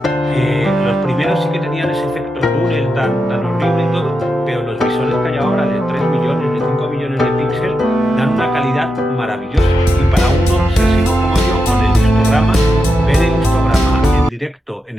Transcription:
0.04 felt piano D2 D3 D4 F4 C5
0.34 bass clarinet C3, felt piano D4 F4 C5
0.64 bass clarinet G3, felt piano D4 F4 G4
1.05 bass clarinet F3
1.24 bass clarinet E3, felt piano D4 B4 F5
1.31 felt piano C5
1.65 bass clarinet D3
1.83 bass clarinet D3, felt piano D4 F4 C5
2.42 felt piano A#1 A#2 C4 F4 A#4
2.72 bass clarinet C3, felt piano C4 F4 A#4
3.02 bass clarinet G3, felt piano C4 F4 A4
3.43 bass clarinet F3
3.61 bass clarinet E3, felt piano C4 G4 F5
4.02 bass clarinet D3
4.21 bass clarinet D3, felt piano C4 F4 C5
4.80 felt piano B1 B2 B3 G4 A4
5.10 bass clarinet B2, felt piano B3 G4 B4
5.40 bass clarinet G3, felt piano B3 G4 A4
5.82 bass clarinet F3
6.00 bass clarinet E3, felt piano B3 G4 A4
6.41 bass clarinet D3
6.60 bass clarinet D3, felt piano B3 G4 B4
7.19 felt piano B1 B2 B3 G4 A4
7.49 bass clarinet D3, felt piano B3 G4 A4
7.79 bass clarinet A3, felt piano B3 G4 B4
8.38 felt piano B3 G4 B4, bass clarinet B3
8.97 felt piano B3 G4 B4
9.57 fingered electric bass F1, felt piano C4 F4 A4, string section C4 A4 F5 A5, kick, crash
9.87 closed hi-hat, floor tom
10.02 fingered electric bass F1
10.16 fingered electric bass F1, felt piano C4 F4 B4, kick, snare, closed hi-hat
10.46 closed hi-hat, floor tom
10.58 bass clarinet F3
10.76 fingered electric bass F1, bass clarinet A3, felt piano C4 F4 A4, kick, closed hi-hat
11.06 bass clarinet C4, closed hi-hat
11.35 felt piano C4 F4 A4, kick, snare, closed hi-hat
11.66 fingered electric bass G1, bass clarinet B3, closed hi-hat
11.80 floor tom
11.95 fingered electric bass A1, felt piano A2 C4 E4 A4, bass clarinet A3, string section E5, kick, closed hi-hat
12.24 closed hi-hat
12.41 fingered electric bass A1
12.54 fingered electric bass A1, bass clarinet D3, felt piano C4 E4 A4, kick, snare, closed hi-hat
12.84 bass clarinet E3, closed hi-hat, floor tom
13.14 felt piano C4 E4 G4, kick, closed hi-hat
13.44 fingered electric bass A1, bass clarinet C4, closed hi-hat
13.73 fingered electric bass C2, felt piano C4 E4 G4, kick, snare, closed hi-hat
14.03 fingered electric bass D2, felt piano D3 D4 F4 A4, bass clarinet B3, string section D5 F5 D6, kick, closed hi-hat
14.19 floor tom

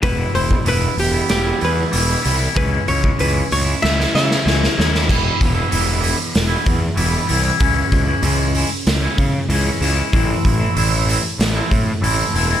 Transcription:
0.01 picked electric bass E1, clean electric guitar E2 B2 E3 G3 B3 E4, hollow-body jazz guitar B4, kick, open hi-hat
0.17 clean electric guitar E3 G3 E4
0.31 picked electric bass E1, clean electric guitar E3 G3 E4, hollow-body jazz guitar C5, open hi-hat
0.51 kick
0.64 picked electric bass E1, clean electric guitar E2 B2 E3 G3 B3 E4, open hi-hat
0.68 hollow-body jazz guitar B4
0.97 picked electric bass E1, hollow-body jazz guitar G4, muted clean electric guitar stroke, open hi-hat
1.12 clean electric guitar E3 G3 B3 E4
1.29 picked electric bass E1, hollow-body jazz guitar G4, snare, open hi-hat
1.44 clean electric guitar E3 G3 B3 E4
1.58 clean electric guitar E3 G3 B3 E4, open hi-hat
1.62 picked electric bass E2, hollow-body jazz guitar B4
1.90 picked electric bass E1, clean electric guitar E2 B2 E3 G3 B3 E4, open hi-hat
2.06 clean electric guitar E3 G3 B3 E4
2.21 clean electric guitar E3 G3 B3 E4, open hi-hat
2.26 picked electric bass C2
2.37 clean electric guitar E3 G3 B3 E4
2.54 picked electric bass C#2, clean electric guitar C#3 E3 G#3 C#4 E4, hollow-body jazz guitar B4, kick, open hi-hat
2.70 clean electric guitar G#3 C#4 E4
2.86 picked electric bass C#2, clean electric guitar E3 G#3 C#4 E4, hollow-body jazz guitar C#5, open hi-hat
3.04 kick
3.17 picked electric bass C#2, clean electric guitar C#3 E3 G#3 C#4 E4, hollow-body jazz guitar B4, open hi-hat
3.49 picked electric bass C#2, hollow-body jazz guitar C#5, muted clean electric guitar stroke, open hi-hat
3.65 clean electric guitar G#3 C#4 E4
3.82 picked electric bass C#2, hollow-body jazz guitar E5, snare
3.96 clean electric guitar G#3 C#4 E4, snare
4.11 picked electric bass C#3, clean electric guitar E3 G#3 C#4 E4, hollow-body jazz guitar E5
4.16 snare
4.31 snare
4.43 picked electric bass C#2, clean electric guitar C#3 E3 G#3 C#4 E4
4.47 snare
4.59 clean electric guitar G#3 C#4 E4
4.64 snare
4.75 picked electric bass D#2, clean electric guitar E3 G#3 C#4 E4
4.80 snare
4.91 clean electric guitar G#3 C#4 E4, snare
5.06 picked electric bass E1, clean electric guitar E2 B2 E3 G3 B3 E4, kick, crash
5.41 picked electric bass E1, kick, open hi-hat
5.54 clean electric guitar E3 G3 B3 E4
5.69 picked electric bass E1, clean electric guitar E2 B2 E3 G3 B3 E4, open hi-hat
6.00 clean electric guitar E3 G3 B3 E4, open hi-hat
6.18 muted clean electric guitar stroke
6.35 picked electric bass E1, snare, open hi-hat
6.47 clean electric guitar E3 G3 B3 E4
6.66 picked electric bass E2, kick, open hi-hat
6.81 muted clean electric guitar stroke
6.95 picked electric bass E1, clean electric guitar E2 B2 E3 G3 B3 E4, open hi-hat
7.27 picked electric bass C2, clean electric guitar E3 G3 B3 E4, open hi-hat
7.43 clean electric guitar E3 G3 B3 E4
7.59 picked electric bass C#2, clean electric guitar C#3 E3 G#3 C#4 E4, kick, open hi-hat
7.92 picked electric bass C#2, kick, open hi-hat
8.06 clean electric guitar G#3 C#4 E4
8.22 picked electric bass C#2, clean electric guitar C#3 E3 G#3 C#4 E4, open hi-hat
8.54 clean electric guitar E3 G#3 C#4 E4, open hi-hat
8.72 muted clean electric guitar stroke
8.87 picked electric bass C#2, snare, open hi-hat
9.02 clean electric guitar G#3 C#4 E4
9.18 picked electric bass C#3, kick, open hi-hat
9.34 muted clean electric guitar stroke
9.49 picked electric bass C#2, clean electric guitar C#3 E3 G#3 C#4 E4, open hi-hat
9.80 picked electric bass C#2, clean electric guitar E3 G#3 C#4 E4, open hi-hat
9.95 clean electric guitar G#3 C#4 E4
10.11 picked electric bass A1, clean electric guitar A2 E3 A3 C4 E4, kick, open hi-hat
10.45 picked electric bass A1, kick, open hi-hat
10.59 clean electric guitar A3 C4 E4
10.74 picked electric bass A1, clean electric guitar A2 E3 A3 C4 E4, open hi-hat
11.06 clean electric guitar E3 A3 C4 E4, open hi-hat
11.23 muted clean electric guitar stroke
11.39 picked electric bass A1, snare, open hi-hat
11.55 clean electric guitar A3 C4 E4
11.71 picked electric bass A2, kick, open hi-hat
11.88 muted clean electric guitar stroke
12.01 picked electric bass A1, clean electric guitar A2 E3 A3 C4 E4, open hi-hat
12.33 picked electric bass E1, clean electric guitar E3 A3 C4 E4, open hi-hat
12.49 clean electric guitar A3 C4 E4

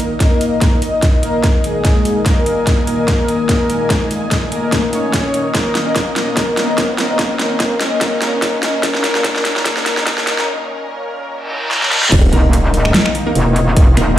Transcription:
Already playing: analog synth pad A#2 D#3 A#3 D#4 D#5, supersaw synth A#3 A#4, ambient pad D#4 A#4 D#5 C#6 D#6, riser
0.20 supersaw synth A#3 A#4, kick, snare, closed hi-hat
0.41 closed hi-hat
0.61 kick, snare, closed hi-hat
0.82 closed hi-hat
1.02 kick, snare, closed hi-hat
1.23 supersaw synth A#3 A#4, closed hi-hat
1.44 kick, snare, closed hi-hat
1.64 supersaw synth G#3 G#4, closed hi-hat
1.85 kick, snare, closed hi-hat
2.05 closed hi-hat
2.26 supersaw synth A#3 A#4, analog synth pad G#5, kick, snare, closed hi-hat
2.46 closed hi-hat
2.67 kick, snare, closed hi-hat
2.87 supersaw synth A#3 A#4, closed hi-hat
3.08 kick, snare, closed hi-hat
3.28 closed hi-hat
3.49 supersaw synth A#3 A#4, kick, snare, closed hi-hat
3.70 closed hi-hat
3.90 kick, snare, closed hi-hat
4.11 closed hi-hat
4.31 kick, snare, closed hi-hat
4.52 supersaw synth A#3 A#4, closed hi-hat
4.72 kick, snare, closed hi-hat
4.93 supersaw synth C#4 C#5, closed hi-hat
5.13 kick, snare, closed hi-hat
5.34 closed hi-hat
5.55 supersaw synth A#3 A#4, analog synth pad C#4 D#5, kick, snare, closed hi-hat
5.75 snare, closed hi-hat
5.96 kick, snare, closed hi-hat
6.16 supersaw synth A#3 A#4, snare, closed hi-hat
6.37 supersaw synth A#3 A#4, kick, snare, closed hi-hat
6.57 snare, closed hi-hat
6.78 kick, snare, closed hi-hat
6.98 supersaw synth A#3 A#4, snare, closed hi-hat
7.19 supersaw synth A#3 A#4, kick, snare, closed hi-hat
7.39 snare, closed hi-hat
7.60 kick, snare, closed hi-hat
7.80 supersaw synth A#3 A#4, snare, closed hi-hat
8.01 supersaw synth A#3 A#4, kick, snare, closed hi-hat
8.22 snare, closed hi-hat
8.42 kick, snare, closed hi-hat
8.63 supersaw synth A#3 A#4, snare, closed hi-hat
8.83 supersaw synth A#3 A#4, analog synth pad A#4, kick, snare, closed hi-hat
8.95 snare
9.04 snare, closed hi-hat
9.15 snare
9.24 supersaw synth A#3 A#4, kick, snare, closed hi-hat
9.36 snare
9.45 snare, closed hi-hat
9.56 snare
9.65 supersaw synth A#3 A#4, kick, snare, closed hi-hat
9.77 snare
9.86 snare, closed hi-hat
9.97 snare
10.06 supersaw synth A#3 A#4, kick, snare, closed hi-hat
10.18 snare
10.27 snare, closed hi-hat
10.38 snare
11.30 reverse cymbal
11.71 snare
11.82 snare
11.92 snare
12.03 snare
12.12 wobble bass D#1, analog synth pad D#3 A#3 D#4, ambient pad D#4, kick, closed hi-hat, crash, impact
12.23 ambient pad A#4
12.33 wobble bass D#1, synth stab A#3 D#4 A#4, ambient pad D#5, closed hi-hat
12.53 closed hi-hat
12.74 wobble bass D1, closed hi-hat
12.85 finger snap
12.94 snare, closed hi-hat
13.06 finger snap
13.15 closed hi-hat
13.26 synth stab A#3 D#4 A#4
13.35 wobble bass E1, closed hi-hat
13.56 closed hi-hat
13.76 kick, closed hi-hat
13.97 wobble bass D#1, synth stab A#3 D#4 A#4, finger snap, closed hi-hat

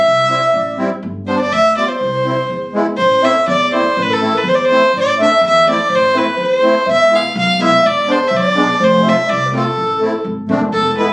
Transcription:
Already playing: alto flute E5, violin E5
0.04 upright bass C2
0.28 accordion G3 C4 E4
0.53 upright bass A1, alto flute D5
0.77 accordion G3 C4 E4
1.03 upright bass G1
1.27 accordion G3 B3 D4, violin C5, alto flute C5
1.40 violin D5, alto flute D5
1.52 upright bass D2, violin E5, alto flute E5
1.75 accordion G3 B3 F4, alto flute D5, violin D5
1.88 violin C5, alto flute C5
2.01 upright bass C2
2.24 accordion G3 C4 E4
2.49 upright bass E2
2.73 accordion G#3 B3 E4
2.97 upright bass A1, violin C5, alto flute C5
3.22 accordion A3 C4 E4, alto flute E5, violin E5
3.48 upright bass E2, alto flute D5, violin D5
3.72 accordion A3 C4 E4, violin C5
3.97 upright bass A1, alto flute B4
4.02 violin B4
4.10 alto flute A4, violin A4
4.20 accordion A3 C4 E4
4.35 alto flute B4, violin B4
4.44 upright bass E2, alto flute C5
4.48 violin C5
4.55 violin D5
4.61 alto flute C5, violin C5
4.71 accordion A3 C4 E4
4.94 upright bass A1, alto flute D5
5.00 violin D5
5.17 accordion A3 C4 D4, alto flute E5
5.23 violin E5
5.41 upright bass E2, alto flute E5
5.47 violin E5
5.66 accordion A3 C4 E4, alto flute D5, violin D5
5.89 upright bass A1, alto flute C5
5.95 violin C5
6.14 accordion A3 C4 E4, alto flute B4, violin B4
6.37 upright bass E2, alto flute C5
6.43 violin B4
6.54 violin C5
6.62 accordion A3 C4 E4
6.86 upright bass E1, alto flute E5
6.92 violin E5
7.10 accordion G#3 B3 E4, alto flute F5
7.15 violin F5
7.35 upright bass B1, alto flute F5, violin F5
7.58 accordion G#3 B3 E4
7.63 violin E5
7.83 upright bass E1, alto flute D5, violin D5
8.06 accordion G#3 B3 D4, alto flute C5
8.11 violin C5
8.28 upright bass B1, alto flute D5, violin E5
8.36 violin D5
8.55 accordion G#3 B3 D4
8.79 upright bass F1, alto flute C5
8.83 violin C5
9.03 accordion A3 C4 F4, alto flute E5
9.09 violin E5
9.27 upright bass C2, alto flute D5, violin D5
9.46 alto flute B4
9.52 accordion A3 C4 F4, alto flute A4
9.57 violin A4
9.77 upright bass A1
10.00 accordion A3 C4 E4
10.24 upright bass G#1
10.49 upright bass E1, accordion A3 C4 D4
10.73 upright bass E1, alto flute A4, violin A4
10.98 accordion G#3 B3 E4, violin B4

